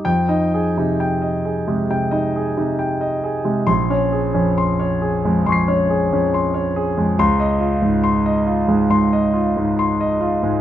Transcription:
<<
  \new Staff \with { instrumentName = "Grand piano" } { \time 4/4 \key f \minor \tempo 4 = 68 << { g''8 r2. r8 | c'''8 r4. <aes'' des''' c''''>2 | c'''8 r2. r8 | } \\ { r16 ees''16 aes'16 c16 g''16 ees''16 aes'16 c16 g''16 ees''16 aes'16 c16 g''16 ees''16 aes'16 c16 | r16 des''16 aes'16 f,16 c'''16 des''16 aes'16 f,16 c'''16 des''16 aes'16 f,16 c'''16 des''16 aes'16 f,16 | r16 ees''16 f'16 aes,16 c'''16 ees''16 f'16 aes,16 c'''16 ees''16 f'16 aes,16 c'''16 ees''16 f'16 aes,16 | } >> }
  \new Staff \with { instrumentName = "Grand piano" } { \clef bass \time 4/4 \key f \minor f,16 ees'8 ees'8 r8 aes16 c16 ees'8 ees'8 r8 aes16 | bes,,16 des'8 des'8 r8 aes16 f,16 des'8 des'8 r8 aes16 | des,4.~ des,16 aes16 aes,8 r4 r16 aes16 | }
>>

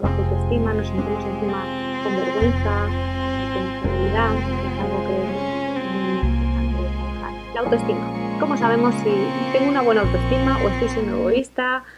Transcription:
<<
  \new Staff \with { instrumentName = "String section" } { \time 4/4 \key f \minor \tempo 4 = 63 << { <f' c'' c'''>1~ | <f' c'' c'''>1 | <f' bes' des'''>1 | } \\ { aes''1~ | aes''1~ | aes''1 | } >> }
  \new Staff \with { instrumentName = "Grand piano" } { \time 4/4 \key f \minor <aes c' f' aes'>4 <aes c' f' g' aes'>2 r4 | <aes c' f' bes'>4 <aes f' aes' c''>2 r4 | <bes des' f' aes'>4 <des bes f' aes'>2 r4 | }
  \new Staff \with { instrumentName = "Grand piano" } { \clef bass \time 4/4 \key f \minor c4. r2 r8 | c4. r2 r8 | <bes, f>4. r2 r8 | }
  \new Staff \with { instrumentName = "Cello" } { \time 4/4 \key f \minor c'8 aes4 c'4. c'4 | c'4 aes8 des'8 c'8 bes8 aes8. r16 | aes8 aes4 c'4 c'4 bes8 | }
  \new Staff \with { instrumentName = "Fingered electric bass" } { \clef bass \time 4/4 \key f \minor f,,2~ f,,8 f,,4 aes,,8 | f,,2~ f,,8 c,4 aes,,8 | bes,,2~ bes,,8 bes,,4. | }
>>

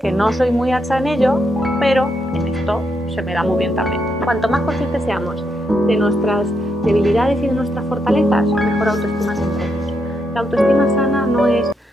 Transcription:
\new Staff \with { instrumentName = "Grand piano" } { \time 6/8 \key e \major \tempo 4. = 51 << { r2 <gis'' b'' e''' cis''''>4 | r2 <a'' cis''' fis''' cis''''>4 | r2. | r2 <gis'' dis''' gis''' cis''''>4 |
r4. cis''4 d''8 | } \\ { e,4. <gis b e' cis''>4. | e,4. <a cis' fis' cis''>4. | e,4. <gis dis' fis' b'>4. | e,4. <gis dis' gis' cis''>4. |
e,4. <gis e' fis' b'>4. | } >> }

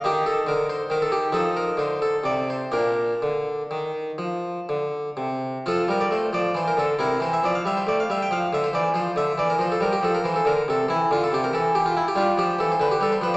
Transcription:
<<
  \new Staff \with { instrumentName = "Harpsichord" } { \time 12/8 \key bes \major \tempo 4. = 91 << { g'8 a'8 bes'8 c''8 bes'16 a'16 g'8 a'8 bes'8 c''8 a'8 d''8 c''8 | bes'1~ bes'8 r4. | \key f \major a'8 bes'16 d''16 c''8 d''8 c''16 bes'16 a'8 bes'8 c''16 e''16 d''16 f''16 e''16 c''16 d''16 f''16 e''16 g''16 | f''8 e''16 c''16 d''8 c''8 e''8 d''16 bes'16 c''16 a'16 bes'16 g'16 a'16 bes'16 c''16 a'16 bes'8 a'8 |
e'8 f'16 a'16 g'16 bes'16 a'8 g'16 f'16 e'16 g'16 f'8 g'8 a'16 c''16 b'16 g'16 a'16 c''16 b'16 r16 | } \\ { ees'2. ees'2. | d'1. | f'2. e'2. | r1. |
r2. d'2. | } >> }
  \new Staff \with { instrumentName = "Harpsichord" } { \clef bass \time 12/8 \key bes \major ees4 d4 ees4 f4 d4 c4 | bes,4 d4 ees4 f4 d4 c4 | \key f \major f8 g8 a8 f8 e8 d8 c8 e8 f8 g8 a8 g8 | f8 d8 e8 f8 d8 e8 f8 g8 f8 e8 d8 c8 |
e8 d8 c8 e4. g8 f8 e8 d8 g8 f8 | }
>>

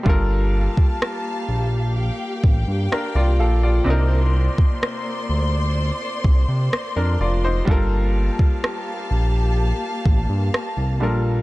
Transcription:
<<
  \new Staff \with { instrumentName = "String section" } { \time 4/4 \key g \minor \tempo 4 = 63 << { a''2 g''2 | c'''1 | a''1 | } \\ { <bes g' f''>1 | <c'' d''>1 | <bes g' f''>1 | } >> }
  \new Staff \with { instrumentName = "Grand piano" } { \time 4/4 \key g \minor << { r2. <d' bes'>16 <f' d''>16 <a' f''>16 <f' d''>16~ | <f' d''>16 r2. <d' bes'>16 <f' d''>16 <ees' c''>16~ | <ees' c''>16 r2. r8. | } \\ { <g d' f' a' bes'>1 | <c c' d' ees' bes'>1 | <g d' f' a' bes'>2.~ <g d' f' a' bes'>8 <g d' f' a' bes'>8 | } >> }
  \new Staff \with { instrumentName = "Analog synth bass" } { \clef bass \time 4/4 \key g \minor g,,8. r8. bes,,8. r16 a,,16 g,16 r16 c,16 bes,,8 | c,8. r8. d,8. r16 c,16 c16 r16 f,16 f,,8 | g,,8. r8. bes,,8. r16 a,,16 g,16 r16 c,16 bes,,8 | }
  \new DrumStaff \with { instrumentName = "Drums" } \drummode { \time 4/4 bd8. bd16 ss4 r8 bd8 ss4 | r8. bd16 ss4 r8 bd8 ss4 | bd8. bd16 ss4 r8 bd8 ss4 | }
>>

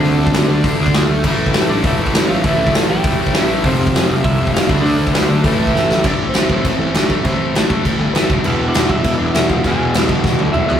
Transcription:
<<
  \new Staff \with { instrumentName = "Lead electric guitar" } { \time 4/4 \key a \minor \tempo 4 = 200 <c' c''>4. r2 r8 | r4. <d' d''>8 <e' e''>4. <f' f''>8 | <e' e''>4 r8 <g' g''>2 r8 | <c' c''>4. r8 <e' e''>4 <f' f''>8 <e' e''>8 |
<d' d''>8 <d' d''>8 <b b'>8 <a a'>4. <e' e''>4 | <d' d''>8. <c' c''>8. <c' c''>4. <d' d''>4 | <c' c''>4 <a a'>2 <b b'>4 | <b b'>8. <d' d''>8. <e' e''>8 <e' e''>8 <d' d''>8 <e' e''>8 <f' f''>8 |
<gis' gis''>4 r2 <e' e''>4 | }
  \new Staff \with { instrumentName = "Distorted electric guitar" } { \clef bass \time 4/4 \key a \minor <d a d'>2 <d a d'>8 <d a d'>4 r8 | <a, e a>2~ <a, e a>8 <a, e a>8 <a, e a>4 | <a, e a>2~ <a, e a>8 <a, e a>8 <a, e a>4 | <f, c f>2~ <f, c f>8 <f, c f>8 <f, c f>8 <d a d'>8~ |
<d a d'>2 <a, e a>2 | <a, e a>4 <a, e a>8 <a, e a>8 <a, e a>4 <a, e a>8 <a, e a>8 | <a, e a>4 <a, e a>8 <a, e a>8 <a, e a>4 <a, e a>8 <e, b, e>8 | <e, b, e>4 <e, b, e>8 <e, b, e>8 <e, b, e>4 <e, b, e>8 <e, b, e>8 |
<e, b, e>4 <e, b, e>8 <e, b, e>8 <e, b, e>4 <e, b, e>8 <e, b, e>8 | }
  \new Staff \with { instrumentName = "Overdriven electric guitar" } { \clef bass \time 4/4 \key a \minor <d a d'>2. <d a d'>8 r8 | <a, e a>2.~ <a, e a>8 <a, e a>8 | <a, e a>2.~ <a, e a>8 <a, e a>8 | <f, c f>2.~ <f, c f>8 <d a d'>8~ |
<d a d'>2 <a, e a>2 | <a, e a>4 <a, e a>8 <a, e a>8 <a, e a>4 <a, e a>8 <a, e a>8 | <a, e a>4 <a, e a>8 <a, e a>8 <a, e a>4 <a, e a>8 <e, b, e>8 | <e, b, e>4 <e, b, e>8 <e, b, e>8 <e, b, e>4 <e, b, e>8 <e, b, e>8 |
<e, b, e>4 <e, b, e>8 <e, b, e>8 <e, b, e>4 <e, b, e>8 <e, b, e>8 | }
  \new Staff \with { instrumentName = "Overdriven electric guitar" } { \clef bass \time 4/4 \key a \minor <d a d'>4. <d a d'>2 r8 | <a, e a>2 <a, e a>2 | <a, e a>2 <a, e a>2 | <f, c f>2 <f, c f>4. <d a d'>8~ |
<d a d'>4. <d a d'>8 <a, e a>2 | r1 | r1 | <e, b, e>1 |
<e, b, e>1 | }
  \new Staff \with { instrumentName = "Picked electric bass" } { \clef bass \time 4/4 \key a \minor d,8 d,8 d,8 d,8 a,,8 d,8 d,8 d,8 | a,,8 a,,8 a,,8 a,,8 e,,8 a,,8 a,,8 a,,8 | a,,8 a,,8 a,,8 a,,8 e,,8 a,,8 a,,8 a,,8 | f,,8 f,,8 f,,8 f,,8 c,8 f,,8 f,,8 d,8 |
d,8 d,8 d,8 d,8 a,,8 a,,8 a,,8 a,,8 | a,,8 a,,8 a,,8 a,,8 a,,8 a,,8 a,,8 a,,8 | a,,8 a,,8 a,,4 a,,8 g,,8 a,,8 e,,8 | e,,8 e,,8 e,,8 e,,8 e,,8 e,,8 e,,8 e,,8 |
e,,8 e,,8 e,,4 e,,8 d,8 e,,8 e,8 | }
  \new DrumStaff \with { instrumentName = "Drums" } \drummode { \time 4/4 hho8. bd16 <hho sn>4 <hho bd>8. bd16 <hho sn>4 | <cymc bd>8. bd16 <hho sn>4 <hho bd>8. bd16 <hho sn>4 | <hho bd>8. bd16 <hho sn>4 <hho bd>8. bd16 <hho sn>4 | <hho bd>8. bd16 <hho sn>4 <hho bd>8. bd16 <hho sn>8 bd8 |
hho8. bd16 <hho sn>4 <hho bd>8. bd16 sn8 sn8 | <cymc bd>4 <cymc sn>8 bd8 <cymc bd>4 <cymc sn>8 bd8 | <cymc bd>4 <cymc sn>8 bd8 <cymc bd>4 <cymc sn>8 bd8 | cymc4 <cymc sn>8 bd8 <cymc bd>4 <cymc sn>8 bd8 |
<cymc bd>4 <cymc sn>8 bd8 <bd sn>8 tommh8 toml8 tomfh8 | }
>>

